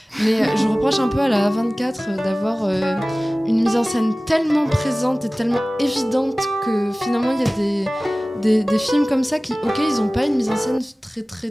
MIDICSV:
0, 0, Header, 1, 2, 480
1, 0, Start_track
1, 0, Key_signature, 2, "major"
1, 0, Tempo, 872093
1, 261, Time_signature, 3, 2, 24, 8
1, 736, Tempo, 841515
1, 3136, Tempo, 828729
1, 6168, End_track
2, 0, Start_track
2, 0, Title_t, "Lute"
2, 0, Program_c, 0, 24
2, 235, Note_on_c, 0, 50, 39
2, 245, Note_on_c, 0, 54, 33
2, 257, Note_on_c, 0, 57, 29
2, 261, Note_on_c, 0, 69, 60
2, 491, Note_off_c, 0, 69, 0
2, 509, Note_on_c, 0, 67, 56
2, 731, Note_off_c, 0, 67, 0
2, 746, Note_on_c, 0, 66, 56
2, 1086, Note_off_c, 0, 66, 0
2, 1106, Note_on_c, 0, 64, 50
2, 1215, Note_off_c, 0, 64, 0
2, 1217, Note_on_c, 0, 62, 47
2, 1557, Note_off_c, 0, 62, 0
2, 1581, Note_on_c, 0, 61, 54
2, 1653, Note_off_c, 0, 50, 0
2, 1658, Note_off_c, 0, 54, 0
2, 1665, Note_off_c, 0, 57, 0
2, 1667, Note_on_c, 0, 49, 34
2, 1675, Note_on_c, 0, 52, 32
2, 1688, Note_off_c, 0, 61, 0
2, 1690, Note_on_c, 0, 57, 32
2, 1694, Note_on_c, 0, 64, 59
2, 2040, Note_off_c, 0, 64, 0
2, 2061, Note_on_c, 0, 67, 62
2, 2175, Note_on_c, 0, 66, 54
2, 2178, Note_off_c, 0, 67, 0
2, 2520, Note_off_c, 0, 66, 0
2, 2540, Note_on_c, 0, 64, 54
2, 2620, Note_off_c, 0, 49, 0
2, 2624, Note_off_c, 0, 52, 0
2, 2629, Note_on_c, 0, 50, 34
2, 2631, Note_off_c, 0, 57, 0
2, 2645, Note_on_c, 0, 54, 27
2, 2651, Note_on_c, 0, 57, 29
2, 2657, Note_off_c, 0, 64, 0
2, 2661, Note_on_c, 0, 62, 55
2, 3108, Note_off_c, 0, 50, 0
2, 3115, Note_on_c, 0, 43, 36
2, 3116, Note_off_c, 0, 54, 0
2, 3120, Note_off_c, 0, 57, 0
2, 3120, Note_off_c, 0, 62, 0
2, 3128, Note_on_c, 0, 55, 27
2, 3137, Note_on_c, 0, 59, 30
2, 3145, Note_on_c, 0, 71, 55
2, 3373, Note_off_c, 0, 71, 0
2, 3376, Note_on_c, 0, 69, 60
2, 3609, Note_off_c, 0, 69, 0
2, 3620, Note_on_c, 0, 67, 69
2, 3968, Note_off_c, 0, 67, 0
2, 3986, Note_on_c, 0, 66, 60
2, 4105, Note_off_c, 0, 66, 0
2, 4110, Note_on_c, 0, 64, 56
2, 4457, Note_off_c, 0, 64, 0
2, 4478, Note_on_c, 0, 62, 51
2, 4555, Note_off_c, 0, 43, 0
2, 4559, Note_on_c, 0, 42, 44
2, 4561, Note_off_c, 0, 55, 0
2, 4566, Note_off_c, 0, 59, 0
2, 4567, Note_on_c, 0, 57, 29
2, 4571, Note_off_c, 0, 62, 0
2, 4578, Note_on_c, 0, 62, 35
2, 4587, Note_on_c, 0, 66, 60
2, 4931, Note_off_c, 0, 66, 0
2, 4951, Note_on_c, 0, 73, 70
2, 5067, Note_off_c, 0, 73, 0
2, 5070, Note_on_c, 0, 71, 61
2, 5410, Note_off_c, 0, 71, 0
2, 5431, Note_on_c, 0, 69, 62
2, 5502, Note_off_c, 0, 42, 0
2, 5506, Note_off_c, 0, 57, 0
2, 5512, Note_off_c, 0, 62, 0
2, 5513, Note_on_c, 0, 43, 35
2, 5522, Note_on_c, 0, 55, 34
2, 5532, Note_on_c, 0, 59, 34
2, 5537, Note_on_c, 0, 67, 61
2, 5545, Note_off_c, 0, 69, 0
2, 5981, Note_off_c, 0, 43, 0
2, 5988, Note_on_c, 0, 43, 40
2, 5993, Note_off_c, 0, 55, 0
2, 5996, Note_off_c, 0, 67, 0
2, 5997, Note_on_c, 0, 52, 37
2, 5998, Note_off_c, 0, 59, 0
2, 6007, Note_on_c, 0, 59, 32
2, 6014, Note_on_c, 0, 69, 81
2, 6168, Note_off_c, 0, 43, 0
2, 6168, Note_off_c, 0, 52, 0
2, 6168, Note_off_c, 0, 59, 0
2, 6168, Note_off_c, 0, 69, 0
2, 6168, End_track
0, 0, End_of_file